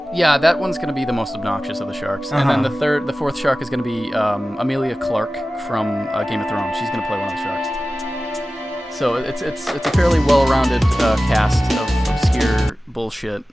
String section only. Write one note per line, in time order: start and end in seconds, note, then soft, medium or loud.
0.00 4.25 B3 medium
0.00 4.25 D4 medium
0.00 1.44 A4 medium
0.00 4.25 C#6 medium
1.47 4.26 B4 medium
4.29 9.90 C4 medium
4.29 9.90 E4 medium
4.29 9.89 F4 medium
4.29 9.90 D5 medium
9.93 12.70 D3 medium
9.93 12.70 C#4 medium
9.93 12.70 A4 medium